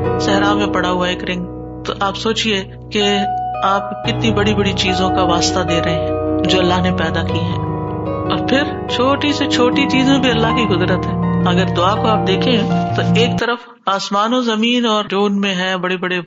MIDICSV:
0, 0, Header, 1, 2, 480
1, 0, Start_track
1, 0, Key_signature, 5, "major"
1, 0, Tempo, 958466
1, 16, Time_signature, 4, 2, 24, 8
1, 975, Tempo, 1045296
1, 1935, Tempo, 839161
1, 2415, Tempo, 795756
1, 4815, Tempo, 851064
1, 5295, Tempo, 750000
1, 7653, End_track
2, 0, Start_track
2, 0, Title_t, "Harp"
2, 0, Program_c, 0, 46
2, 0, Note_on_c, 0, 35, 43
2, 0, Note_on_c, 0, 54, 36
2, 0, Note_on_c, 0, 58, 36
2, 0, Note_on_c, 0, 70, 67
2, 20, Note_on_c, 0, 71, 64
2, 26, Note_on_c, 0, 66, 50
2, 29, Note_on_c, 0, 63, 50
2, 1462, Note_on_c, 0, 78, 60
2, 1674, Note_off_c, 0, 70, 0
2, 1707, Note_on_c, 0, 75, 53
2, 1801, Note_off_c, 0, 35, 0
2, 1823, Note_off_c, 0, 54, 0
2, 1845, Note_off_c, 0, 58, 0
2, 1890, Note_off_c, 0, 71, 0
2, 1896, Note_off_c, 0, 66, 0
2, 1898, Note_off_c, 0, 63, 0
2, 1936, Note_on_c, 0, 35, 50
2, 1939, Note_on_c, 0, 80, 71
2, 2062, Note_on_c, 0, 42, 35
2, 2191, Note_on_c, 0, 54, 40
2, 2301, Note_on_c, 0, 58, 36
2, 2408, Note_off_c, 0, 78, 0
2, 2410, Note_on_c, 0, 63, 38
2, 2415, Note_on_c, 0, 78, 58
2, 2537, Note_on_c, 0, 66, 43
2, 2663, Note_on_c, 0, 70, 39
2, 2757, Note_off_c, 0, 80, 0
2, 2781, Note_off_c, 0, 66, 0
2, 2789, Note_on_c, 0, 66, 42
2, 2892, Note_off_c, 0, 75, 0
2, 2893, Note_off_c, 0, 70, 0
2, 2899, Note_on_c, 0, 70, 42
2, 2900, Note_on_c, 0, 75, 69
2, 3005, Note_off_c, 0, 66, 0
2, 3012, Note_on_c, 0, 66, 43
2, 3133, Note_off_c, 0, 63, 0
2, 3141, Note_on_c, 0, 63, 42
2, 3247, Note_off_c, 0, 58, 0
2, 3254, Note_on_c, 0, 58, 35
2, 3367, Note_off_c, 0, 54, 0
2, 3372, Note_on_c, 0, 54, 36
2, 3375, Note_on_c, 0, 73, 64
2, 3488, Note_off_c, 0, 42, 0
2, 3495, Note_on_c, 0, 42, 38
2, 3618, Note_off_c, 0, 54, 0
2, 3625, Note_on_c, 0, 54, 40
2, 3735, Note_off_c, 0, 42, 0
2, 3742, Note_on_c, 0, 42, 37
2, 3864, Note_on_c, 0, 32, 51
2, 3868, Note_on_c, 0, 71, 69
2, 3871, Note_off_c, 0, 58, 0
2, 3871, Note_off_c, 0, 73, 0
2, 3873, Note_off_c, 0, 70, 0
2, 3875, Note_off_c, 0, 35, 0
2, 3877, Note_off_c, 0, 42, 0
2, 3981, Note_on_c, 0, 39, 36
2, 4089, Note_off_c, 0, 54, 0
2, 4096, Note_on_c, 0, 54, 38
2, 4222, Note_on_c, 0, 56, 38
2, 4326, Note_off_c, 0, 63, 0
2, 4331, Note_on_c, 0, 63, 41
2, 4336, Note_on_c, 0, 73, 61
2, 4447, Note_off_c, 0, 66, 0
2, 4454, Note_on_c, 0, 66, 45
2, 4582, Note_on_c, 0, 68, 43
2, 4699, Note_off_c, 0, 66, 0
2, 4706, Note_on_c, 0, 66, 44
2, 4767, Note_off_c, 0, 78, 0
2, 4823, Note_off_c, 0, 68, 0
2, 4823, Note_off_c, 0, 71, 0
2, 4829, Note_on_c, 0, 68, 43
2, 4831, Note_on_c, 0, 71, 72
2, 4941, Note_off_c, 0, 66, 0
2, 4948, Note_on_c, 0, 66, 42
2, 5052, Note_off_c, 0, 63, 0
2, 5058, Note_on_c, 0, 63, 43
2, 5156, Note_off_c, 0, 73, 0
2, 5186, Note_off_c, 0, 56, 0
2, 5193, Note_on_c, 0, 56, 38
2, 5224, Note_off_c, 0, 75, 0
2, 5297, Note_off_c, 0, 54, 0
2, 5303, Note_on_c, 0, 54, 41
2, 5305, Note_on_c, 0, 83, 68
2, 5421, Note_off_c, 0, 39, 0
2, 5428, Note_on_c, 0, 39, 39
2, 5547, Note_off_c, 0, 54, 0
2, 5553, Note_on_c, 0, 54, 42
2, 5554, Note_on_c, 0, 80, 68
2, 5682, Note_off_c, 0, 39, 0
2, 5689, Note_on_c, 0, 39, 43
2, 5790, Note_off_c, 0, 39, 0
2, 5796, Note_on_c, 0, 39, 51
2, 5798, Note_on_c, 0, 84, 85
2, 5806, Note_off_c, 0, 80, 0
2, 5806, Note_off_c, 0, 83, 0
2, 5807, Note_off_c, 0, 54, 0
2, 5808, Note_off_c, 0, 32, 0
2, 5810, Note_off_c, 0, 56, 0
2, 5810, Note_off_c, 0, 68, 0
2, 5810, Note_off_c, 0, 71, 0
2, 5811, Note_off_c, 0, 66, 0
2, 5911, Note_on_c, 0, 46, 35
2, 6038, Note_on_c, 0, 53, 41
2, 6146, Note_on_c, 0, 58, 41
2, 6265, Note_on_c, 0, 62, 43
2, 6270, Note_on_c, 0, 82, 62
2, 6382, Note_on_c, 0, 65, 43
2, 6498, Note_on_c, 0, 70, 47
2, 6593, Note_off_c, 0, 84, 0
2, 6620, Note_on_c, 0, 74, 47
2, 6725, Note_off_c, 0, 70, 0
2, 6731, Note_on_c, 0, 70, 45
2, 6737, Note_on_c, 0, 79, 79
2, 6852, Note_off_c, 0, 65, 0
2, 6860, Note_on_c, 0, 65, 46
2, 6958, Note_off_c, 0, 62, 0
2, 6966, Note_on_c, 0, 62, 50
2, 7082, Note_off_c, 0, 58, 0
2, 7090, Note_on_c, 0, 58, 42
2, 7201, Note_off_c, 0, 53, 0
2, 7206, Note_on_c, 0, 53, 47
2, 7212, Note_on_c, 0, 77, 73
2, 7326, Note_off_c, 0, 46, 0
2, 7334, Note_on_c, 0, 46, 42
2, 7444, Note_off_c, 0, 53, 0
2, 7451, Note_on_c, 0, 53, 41
2, 7522, Note_off_c, 0, 63, 0
2, 7566, Note_off_c, 0, 46, 0
2, 7574, Note_on_c, 0, 46, 42
2, 7653, Note_off_c, 0, 39, 0
2, 7653, Note_off_c, 0, 46, 0
2, 7653, Note_off_c, 0, 53, 0
2, 7653, Note_off_c, 0, 58, 0
2, 7653, Note_off_c, 0, 62, 0
2, 7653, Note_off_c, 0, 65, 0
2, 7653, Note_off_c, 0, 70, 0
2, 7653, Note_off_c, 0, 74, 0
2, 7653, Note_off_c, 0, 77, 0
2, 7653, Note_off_c, 0, 79, 0
2, 7653, Note_off_c, 0, 82, 0
2, 7653, End_track
0, 0, End_of_file